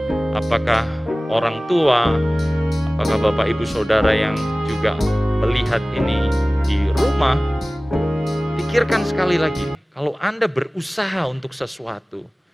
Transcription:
Already playing: G#2 C4 D#4 G#4 C5
0.08 D#2 D#3 C4 D#4 G#4
0.42 tambourine
0.74 tambourine
1.06 D#3 A#3 D#4 G4
1.10 A#3 D#4
2.04 D#2 D#3 G#3 A#3 C#4 D#4 A#4
2.09 C#4 A#4
2.39 tambourine
2.72 tambourine
3.02 G3 A#3 C#4 D#4 A#4, tambourine
3.07 G#3 C#4 G#4
3.70 C#2, tambourine
4.00 D#2 D#3 G#3 C4 D#4 G#4 A#4 G5
4.37 tambourine
4.68 tambourine
4.98 G#1 G#2 G#3 C4 D#4 F#4 A#4, tambourine
5.04 C4 D#4 F#4 C5
5.66 C2 G#4, tambourine
5.96 C#2 C#3 G3 C#4 D#4 E4 C5
6.01 D#4 F4 A#4
6.06 F4
6.32 tambourine
6.64 tambourine
6.95 C#3 G#3 D#4 F4 G#4 G5, tambourine
7.00 C4
7.61 C#2, tambourine
7.91 D#2 D#3 G#3 C#4 D#4 F4 A4
7.95 C#4 G#4
8.01 A#4
8.27 tambourine
8.59 tambourine
8.89 G#3 C#4 D#4 F4 G#4, tambourine
8.94 C#4 F4 G#4
9.55 C#2, tambourine

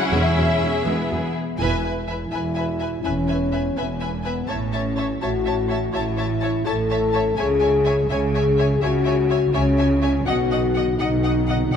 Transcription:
Already playing: F#3 C#4 E4 G#4 F#5
0.09 E1 E2 E3 G#3 G#4 E5
0.36 E1 E2 F#3
0.60 E1 E2 G#3
0.83 E1 E2 G#3 B3
1.10 E1 E2 F#3
1.58 E1 E2 E4 B4 E5 G#5
1.84 B4 E5 G#5
2.08 B4 E5 G#5
2.31 E1 E2 B4 E5 G#5
2.55 B4 E5 G#5
2.79 B4 E5 G#5
3.04 E1 E2 C#4 B4 E5 G#5
3.28 B4 E5 G#5
3.52 B4 E5 G#5
3.76 E1 E2 B3 B4 E5 G#5
4.00 B4 E5 G#5
4.24 B3 B4 E5 G#5
4.48 A1 A2 C#4 C#5 E5 A5
4.73 C#5 E5 A5
4.96 C#5 E5 A5
5.22 A1 A2 F#4 C#5 E5 A5
5.45 C#5 E5 A5
5.68 C#5 E5 A5
5.92 A1 A2 E4 C#5 E5 A5
6.17 C#5 E5 A5
6.41 C#5 E5 A5
6.65 A1 A2 A4 C#5 E5 A5
6.90 C#5 E5 A5
7.13 C#5 E5 A5
7.37 C#2 C#3 G#4 C#5 E5 G#5
7.61 C#5 E5 G#5
7.85 C#5 E5 G#5
8.09 C#2 C#3 G#4 C#5 E5 G#5
8.35 C#5 E5 G#5
8.57 C#5 E5 G#5
8.81 C#2 C#3 F#4 C#5 E5 G#5
9.05 C#5 E5 G#5
9.29 C#5 E5 G#5
9.53 C#2 C#3 C#4 C#5 E5 G#5
9.78 C#5 E5 G#5
10.02 C#5 E5 G#5
10.26 B1 B2 F#4 D#5 F#5
10.36 B2
10.43 B2
10.50 B2 D#5 F#5
10.59 B2
10.66 B2
10.73 B2 F#5
10.77 B2 D#5
10.88 B2
10.96 B1 B2 D#4 F#5
11.01 B2 D#5
11.10 B2
11.17 B2
11.23 B2 D#5 F#5
11.32 B2
11.41 B2
11.47 B2 D#5 F#5
11.56 B2
11.63 B2
11.71 B2 F#5

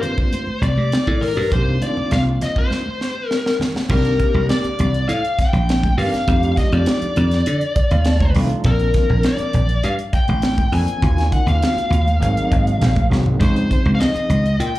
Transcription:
Already playing: G2 D#3 A#3 C4 D4 F4
0.02 C5, closed hi-hat, low conga
0.18 kick
0.32 closed hi-hat, high conga
0.47 high conga
0.61 C2 D5, closed hi-hat
0.77 C3, high conga
0.92 snare, closed hi-hat
1.07 A2, kick
1.21 A#4, open hi-hat, low conga
1.37 G2, high conga
1.52 C2 D#3 A#3 C4 D4 G4 C5, kick, closed hi-hat
1.81 D#3 A#3 C4 D4 F4 D5, closed hi-hat, high conga
1.97 low conga
2.11 C2 F5, snare, closed hi-hat
2.41 D#5, snare, closed hi-hat, low conga
2.56 C5, kick
2.70 snare, high conga
2.86 high conga
3.01 snare
3.27 A#4, snare
3.46 snare
3.60 snare, low conga
3.75 snare, high conga
3.89 C2 D#3 A#3 C4 D4 G4 A#4, kick, crash, low conga
4.05 closed hi-hat
4.19 kick, closed hi-hat, low conga
4.34 C2
4.49 D5, snare, closed hi-hat
4.64 muted slap bass stroke, closed hi-hat
4.79 C2, closed hi-hat, low conga
4.94 closed hi-hat
5.09 A2 F5, closed hi-hat
5.25 closed hi-hat
5.39 G5, muted slap bass stroke, kick, snare, closed hi-hat
5.53 A#1, closed hi-hat, high conga
5.69 snare, closed hi-hat
5.83 kick, closed hi-hat, high conga
5.98 G2 D#3 A#3 C4 D4 G4 F5, open hi-hat, low conga
6.13 muted slap bass stroke, snare, closed hi-hat
6.27 F2 F3 A3 D4 D#4 G4, kick, closed hi-hat, low conga
6.43 closed hi-hat
6.56 D#5, kick, snare, closed hi-hat, low conga
6.72 F2 D5, closed hi-hat
6.86 snare, closed hi-hat
7.02 muted slap bass stroke, closed hi-hat
7.16 F2, closed hi-hat, low conga
7.31 snare, closed hi-hat
7.46 D3, closed hi-hat
7.61 closed hi-hat
7.76 D5, muted slap bass stroke, kick, closed hi-hat
7.91 D#2 F5, closed hi-hat, high conga
8.05 A5, snare, closed hi-hat
8.20 A#5, kick, closed hi-hat, high conga
8.35 C2 F3 A3 D4 D#4 F4, open hi-hat, low conga
8.49 muted slap bass stroke, closed hi-hat
8.64 A#1 F3 A#3 C4 D4 A#4, kick, closed hi-hat, low conga
8.79 closed hi-hat
8.94 kick, snare, closed hi-hat, low conga
9.09 A#1
9.23 D5, snare, closed hi-hat
9.38 muted slap bass stroke, closed hi-hat
9.53 A#1, closed hi-hat, low conga
9.69 closed hi-hat
9.83 G2 F5, closed hi-hat
9.99 closed hi-hat
10.13 G5, muted slap bass stroke, kick, closed hi-hat
10.28 A1, closed hi-hat, high conga
10.42 snare, closed hi-hat
10.58 kick, closed hi-hat, high conga
10.72 F2 F3 A#3 C4 D4 A4 G#5, open hi-hat, low conga
10.88 muted slap bass stroke, closed hi-hat
11.02 D#2 A#3 C#4 D#4 F4 F#4, kick, closed hi-hat, low conga
11.18 snare, closed hi-hat
11.32 F#5, kick, closed hi-hat, low conga
11.47 D#2 F5, closed hi-hat
11.62 snare, closed hi-hat
11.76 muted slap bass stroke, closed hi-hat
11.90 D#2, closed hi-hat, low conga
12.06 closed hi-hat, high conga
12.20 G#1 F#3 A#3 C4 D#4 G#4, closed hi-hat
12.37 closed hi-hat
12.50 G#1 D#5, kick, closed hi-hat, high conga
12.67 closed hi-hat
12.81 A#1 F5, snare, closed hi-hat
12.95 kick, closed hi-hat, high conga
13.10 C2 F#3 A#3 C4 D#4 G#4 F#5, snare, low conga
13.26 floor tom
13.40 C#2 F3 C4 C#4 D#4 G#4 C5, kick, closed hi-hat, low conga
13.56 closed hi-hat
13.71 kick, closed hi-hat, low conga
13.85 C#2
13.95 F5
14.00 D#5, snare, closed hi-hat
14.15 muted slap bass stroke, closed hi-hat
14.29 C#2, closed hi-hat, low conga
14.46 closed hi-hat
14.60 A#2 G5, closed hi-hat

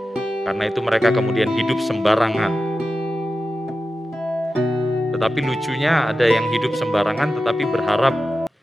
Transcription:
Already playing: G3 B3 D4 B4
0.16 G4, muted steel-string acoustic guitar stroke
1.02 C3 F#4
1.46 E4
1.94 muted steel-string acoustic guitar stroke
2.34 E3 G4
2.80 G4
3.68 muted steel-string acoustic guitar stroke
4.12 E4
4.55 B2 D#3 F#4
5.43 A4, muted steel-string acoustic guitar stroke
5.87 D#3
6.30 B4
6.73 B4
7.17 F#4, muted steel-string acoustic guitar stroke
7.62 E4
8.09 E2 D4

